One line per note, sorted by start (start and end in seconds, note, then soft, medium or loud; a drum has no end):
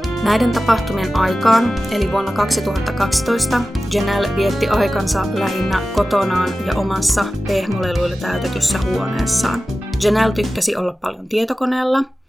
0.02 0.26 G1 medium
0.02 0.19 E3 medium
0.02 0.34 F3 medium
0.02 0.54 F3 medium
0.02 0.34 A3 medium
0.02 0.19 A3 medium
0.02 0.34 C4 medium
0.02 0.19 C4 medium
0.02 0.34 E4 medium
0.02 0.53 F4 loud
0.02 0.20 F4 medium
0.02 kick loud
0.02 closed hi-hat medium
0.17 snare soft
0.17 closed hi-hat soft
0.28 0.41 F1 medium
0.28 closed hi-hat medium
0.40 0.73 G1 medium
0.40 0.71 F3 medium
0.40 0.71 A3 medium
0.40 0.52 A3 soft
0.40 0.71 C4 medium
0.40 0.52 C4 soft
0.40 0.71 E4 medium
0.40 0.52 F4 soft
0.53 1.07 E3 medium
0.53 1.06 E4 medium
0.53 muted clean electric guitar stroke soft
0.53 snare loud
0.53 closed hi-hat medium
0.66 muted clean electric guitar stroke soft
0.66 closed hi-hat soft
0.78 1.11 G1 medium
0.78 0.91 E3 medium
0.78 1.18 F3 medium
0.78 0.91 A3 medium
0.78 1.18 A3 medium
0.78 0.90 C4 medium
0.78 1.18 C4 medium
0.78 1.18 E4 medium
0.78 0.90 F4 medium
0.78 kick medium
0.78 closed hi-hat medium
0.91 muted clean electric guitar stroke soft
0.91 closed hi-hat soft
1.03 1.32 D3 medium
1.03 1.30 D4 medium
1.03 muted clean electric guitar stroke soft
1.03 closed hi-hat medium
1.15 1.26 G1 medium
1.15 muted clean electric guitar stroke soft
1.15 kick medium
1.15 closed hi-hat soft
1.27 1.49 G2 medium
1.27 2.03 C3 medium
1.27 2.07 F3 medium
1.27 2.07 A3 medium
1.27 2.07 C4 medium
1.27 2.03 C4 medium
1.27 2.07 F4 medium
1.27 muted clean electric guitar stroke soft
1.27 closed hi-hat medium
1.40 muted clean electric guitar stroke soft
1.40 closed hi-hat soft
1.51 1.67 E3 medium
1.51 1.68 A3 medium
1.51 1.67 C4 medium
1.51 1.68 F4 medium
1.51 muted fingered electric bass stroke soft
1.51 snare loud
1.51 closed hi-hat medium
1.65 1.87 G2 medium
1.76 1.90 E3 medium
1.76 1.89 A3 medium
1.76 1.89 C4 medium
1.76 1.88 F4 medium
1.76 kick medium
1.76 open hi-hat medium
1.89 muted clean electric guitar stroke soft
2.01 2.13 D2 loud
2.01 2.38 C3 medium
2.01 2.17 E3 medium
2.01 2.17 A3 medium
2.01 2.17 C4 medium
2.01 2.38 C4 medium
2.01 2.17 F4 medium
2.01 kick loud
2.01 closed hi-hat medium
2.27 2.38 G2 medium
2.27 closed hi-hat medium
2.39 2.72 D2 medium
2.39 2.82 D3 medium
2.39 2.51 A3 soft
2.39 2.50 C4 soft
2.39 2.80 D4 medium
2.39 2.51 F4 medium
2.39 closed hi-hat soft
2.51 muted clean electric guitar stroke soft
2.51 snare loud
2.51 closed hi-hat medium
2.63 muted clean electric guitar stroke soft
2.63 closed hi-hat soft
2.75 3.09 G1 medium
2.75 2.89 E3 medium
2.75 2.97 F3 medium
2.75 2.88 A3 medium
2.75 2.97 A3 medium
2.75 3.03 B3 medium
2.75 2.88 C4 medium
2.75 2.97 C4 medium
2.75 2.97 E4 medium
2.75 2.87 F4 loud
2.75 kick medium
2.75 closed hi-hat medium
2.80 3.07 B2 medium
2.89 muted clean electric guitar stroke soft
3.00 3.22 F3 medium
3.00 3.22 A3 medium
3.00 3.76 C4 medium
3.00 3.22 C4 medium
3.00 3.22 F4 medium
3.00 muted clean electric guitar stroke soft
3.00 closed hi-hat medium
3.06 3.78 C3 medium
3.13 3.24 G1 medium
3.13 muted clean electric guitar stroke soft
3.13 kick medium
3.25 3.76 F3 medium
3.25 3.76 A3 medium
3.25 3.76 C4 medium
3.25 3.77 E4 medium
3.25 muted clean electric guitar stroke soft
3.25 closed hi-hat medium
3.37 3.61 G1 medium
3.37 muted clean electric guitar stroke soft
3.37 closed hi-hat soft
3.50 3.66 E3 medium
3.50 3.66 A3 medium
3.50 3.66 C4 medium
3.50 3.66 F4 medium
3.50 snare loud
3.50 closed hi-hat medium
3.75 4.18 G#1 loud
3.75 4.25 F#3 medium
3.75 3.88 F#3 medium
3.75 3.87 A#3 medium
3.75 4.25 A#3 medium
3.75 4.25 C#4 medium
3.75 3.86 C#4 medium
3.75 4.25 F4 loud
3.75 3.86 F4 medium
3.75 kick loud
3.75 open hi-hat medium
3.87 muted clean electric guitar stroke soft
3.87 closed hi-hat soft
3.99 4.52 A#2 medium
3.99 4.15 F#3 medium
3.99 4.15 A#3 medium
3.99 4.51 A#3 medium
3.99 4.15 C#4 medium
3.99 4.15 F4 medium
3.99 closed hi-hat medium
4.13 closed hi-hat soft
4.25 4.37 F#1 medium
4.25 closed hi-hat medium
4.37 4.70 G#1 medium
4.37 4.67 F#3 medium
4.37 4.67 A#3 medium
4.37 4.48 A#3 soft
4.37 4.48 C#4 soft
4.37 4.67 C#4 medium
4.37 4.48 F4 soft
4.37 4.68 G#4 medium
4.49 5.01 C#3 medium
4.49 5.00 C#4 loud
4.49 muted clean electric guitar stroke soft
4.49 snare loud
4.49 closed hi-hat medium
4.61 muted clean electric guitar stroke soft
4.61 closed hi-hat soft
4.73 5.07 G#1 medium
4.73 4.87 F#3 medium
4.73 5.14 F#3 medium
4.73 4.85 A#3 medium
4.73 5.14 A#3 medium
4.73 4.85 C#4 medium
4.73 5.14 C#4 medium
4.73 4.85 F4 medium
4.73 5.14 G#4 medium
4.73 kick medium
4.73 closed hi-hat medium
4.86 muted clean electric guitar stroke soft
4.86 closed hi-hat soft
4.98 5.38 D#3 medium
4.98 5.38 D#4 loud
4.98 muted clean electric guitar stroke soft
4.98 closed hi-hat medium
5.11 5.22 G#1 medium
5.11 muted clean electric guitar stroke soft
5.11 kick medium
5.11 closed hi-hat soft
5.23 5.46 G#2 medium
5.23 5.98 F#3 medium
5.23 5.98 A#3 medium
5.23 5.99 D#4 medium
5.23 5.98 F4 medium
5.23 muted clean electric guitar stroke soft
5.23 closed hi-hat medium
5.36 5.75 C3 medium
5.36 5.73 C4 loud
5.36 muted clean electric guitar stroke soft
5.36 closed hi-hat soft
5.47 5.63 F#3 medium
5.47 5.63 A#3 medium
5.47 5.63 C#4 medium
5.47 5.64 F4 medium
5.47 muted fingered electric bass stroke soft
5.47 snare loud
5.47 closed hi-hat medium
5.60 5.83 A1 medium
5.72 6.00 A#2 medium
5.72 5.85 F#3 medium
5.72 5.97 A#3 medium
5.72 5.85 A#3 medium
5.72 5.84 C#4 medium
5.72 5.84 F4 medium
5.72 kick medium
5.72 open hi-hat medium
5.85 muted clean electric guitar stroke soft
5.95 6.09 A#1 loud
5.95 6.97 C3 medium
5.95 6.13 D#3 medium
5.95 6.13 G#3 medium
5.95 6.96 C4 medium
5.95 6.13 C4 medium
5.95 6.13 G4 medium
5.95 kick loud
5.95 closed hi-hat medium
6.22 6.34 A#2 medium
6.22 closed hi-hat medium
6.34 6.67 F2 medium
6.34 6.46 G#3 soft
6.34 6.45 C4 soft
6.34 6.46 G4 medium
6.34 closed hi-hat soft
6.46 muted clean electric guitar stroke soft
6.46 snare loud
6.46 closed hi-hat medium
6.60 muted clean electric guitar stroke soft
6.60 closed hi-hat soft
6.71 7.05 A#1 medium
6.71 6.84 D#3 medium
6.71 6.83 G#3 loud
6.71 6.92 G#3 loud
6.71 6.92 C4 medium
6.71 6.83 C4 loud
6.71 6.92 D#4 medium
6.71 6.82 G4 medium
6.71 6.92 G4 loud
6.71 kick medium
6.71 closed hi-hat medium
6.83 muted clean electric guitar stroke soft
6.96 7.17 G#3 medium
6.96 7.17 C4 medium
6.96 7.17 D#4 medium
6.96 7.17 G4 medium
6.96 muted clean electric guitar stroke soft
6.96 closed hi-hat medium
7.09 7.20 A#1 medium
7.09 muted clean electric guitar stroke soft
7.09 kick medium
7.21 7.81 G#3 medium
7.21 7.81 C4 medium
7.21 7.81 D#4 medium
7.21 7.81 F4 medium
7.21 muted clean electric guitar stroke soft
7.21 snare soft
7.21 closed hi-hat medium
7.33 7.56 G#1 medium
7.33 muted clean electric guitar stroke medium
7.33 closed hi-hat soft
7.45 7.61 D#3 medium
7.45 7.61 G#3 medium
7.45 7.61 C4 medium
7.45 7.61 G4 medium
7.45 snare medium
7.70 7.83 D#3 medium
7.70 7.82 G#3 medium
7.70 7.82 C4 medium
7.70 7.82 G4 medium
7.70 mid tom medium
7.83 muted clean electric guitar stroke soft
7.83 muted fingered electric bass stroke soft
7.83 floor tom medium
7.95 8.17 C2 medium
7.95 8.08 E3 medium
7.95 8.07 B3 medium
7.95 8.07 D4 medium
7.95 8.06 G4 medium
7.95 kick loud
7.95 crash medium
8.07 muted clean electric guitar stroke soft
8.20 8.60 G3 medium
8.20 8.60 B3 medium
8.20 8.60 D4 medium
8.20 8.61 E4 medium
8.20 closed hi-hat medium
8.32 8.65 C2 medium
8.32 8.46 A#3 medium
8.32 muted clean electric guitar stroke soft
8.45 8.59 B3 medium
8.45 snare loud
8.45 closed hi-hat medium
8.58 8.69 D3 medium
8.58 muted clean electric guitar stroke soft
8.68 8.92 C2 medium
8.68 8.83 E3 medium
8.68 8.83 G3 medium
8.68 9.10 G3 medium
8.68 9.10 B3 medium
8.68 8.83 B3 medium
8.68 9.10 D4 medium
8.68 8.82 D4 medium
8.68 9.10 F#4 medium
8.68 8.82 G4 medium
8.68 open hi-hat medium
8.81 8.96 B3 medium
8.81 muted clean electric guitar stroke soft
8.81 kick medium
8.94 9.27 C3 medium
8.94 9.69 A3 medium
8.94 muted clean electric guitar stroke soft
8.94 closed hi-hat medium
9.07 9.18 E3 medium
9.07 9.19 B3 medium
9.07 9.19 D4 medium
9.07 9.19 G4 medium
9.19 9.59 G3 medium
9.19 9.59 B3 medium
9.19 9.59 D4 medium
9.19 9.59 E4 medium
9.19 muted clean electric guitar stroke soft
9.19 kick medium
9.19 closed hi-hat medium
9.31 9.53 B1 medium
9.43 9.57 E3 medium
9.43 9.56 B3 medium
9.43 9.56 D4 medium
9.43 9.56 G4 medium
9.43 snare medium
9.43 closed hi-hat medium
9.57 muted clean electric guitar stroke soft
9.68 9.80 C2 medium
9.68 10.08 G3 medium
9.68 10.08 B3 medium
9.68 10.09 D4 medium
9.68 10.09 F#4 medium
9.68 muted clean electric guitar stroke soft
9.68 closed hi-hat medium
9.82 9.97 B3 soft
9.82 9.97 D4 soft
9.82 9.97 G4 medium
9.82 muted fingered electric bass stroke soft
9.93 10.30 C2 medium
9.93 kick loud
9.93 closed hi-hat medium
10.07 muted clean electric guitar stroke soft
10.18 10.57 G3 medium
10.18 10.57 B3 medium
10.18 10.57 D4 medium
10.18 10.57 E4 medium
10.18 closed hi-hat medium
10.30 10.57 B1 medium
10.30 muted clean electric guitar stroke soft
10.43 snare loud
10.43 closed hi-hat medium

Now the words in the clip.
Näiden tapahtumien aikaan, eli vuonna 2012, Janelle vietti aikansa lähinnä kotonaan ja omassa pehmoleluilla täytetyssä huoneessaan. Janelle tykkäsi olla paljon tietokoneella,